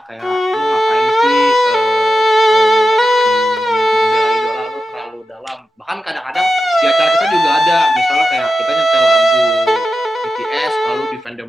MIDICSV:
0, 0, Header, 1, 2, 480
1, 0, Start_track
1, 0, Tempo, 500000
1, 10796, End_track
2, 0, Start_track
2, 0, Title_t, "Erhu"
2, 0, Program_c, 0, 110
2, 211, Note_on_c, 0, 66, 63
2, 510, Note_on_c, 0, 69, 71
2, 524, Note_off_c, 0, 66, 0
2, 1042, Note_on_c, 0, 70, 83
2, 1056, Note_off_c, 0, 69, 0
2, 1234, Note_off_c, 0, 70, 0
2, 1234, Note_on_c, 0, 71, 83
2, 1673, Note_on_c, 0, 69, 86
2, 1687, Note_off_c, 0, 71, 0
2, 2866, Note_on_c, 0, 71, 78
2, 2880, Note_off_c, 0, 69, 0
2, 3423, Note_on_c, 0, 70, 72
2, 3438, Note_off_c, 0, 71, 0
2, 3606, Note_off_c, 0, 70, 0
2, 3606, Note_on_c, 0, 69, 72
2, 4795, Note_off_c, 0, 69, 0
2, 6100, Note_on_c, 0, 78, 65
2, 6321, Note_on_c, 0, 77, 78
2, 6335, Note_off_c, 0, 78, 0
2, 6503, Note_off_c, 0, 77, 0
2, 6503, Note_on_c, 0, 76, 78
2, 7012, Note_on_c, 0, 81, 70
2, 7026, Note_off_c, 0, 76, 0
2, 7645, Note_on_c, 0, 78, 69
2, 7659, Note_off_c, 0, 81, 0
2, 8061, Note_off_c, 0, 78, 0
2, 8066, Note_on_c, 0, 76, 85
2, 9258, Note_off_c, 0, 76, 0
2, 9281, Note_on_c, 0, 69, 49
2, 9369, Note_on_c, 0, 71, 49
2, 9384, Note_off_c, 0, 69, 0
2, 9450, Note_on_c, 0, 69, 48
2, 9465, Note_off_c, 0, 71, 0
2, 9528, Note_on_c, 0, 71, 50
2, 9542, Note_off_c, 0, 69, 0
2, 9643, Note_on_c, 0, 69, 47
2, 9658, Note_off_c, 0, 71, 0
2, 9741, Note_on_c, 0, 71, 51
2, 9755, Note_off_c, 0, 69, 0
2, 9830, Note_on_c, 0, 69, 48
2, 9844, Note_off_c, 0, 71, 0
2, 9938, Note_on_c, 0, 71, 45
2, 9953, Note_off_c, 0, 69, 0
2, 10027, Note_on_c, 0, 69, 50
2, 10041, Note_off_c, 0, 71, 0
2, 10145, Note_on_c, 0, 71, 50
2, 10160, Note_off_c, 0, 69, 0
2, 10244, Note_on_c, 0, 69, 61
2, 10259, Note_off_c, 0, 71, 0
2, 10623, Note_off_c, 0, 69, 0
2, 10796, End_track
0, 0, End_of_file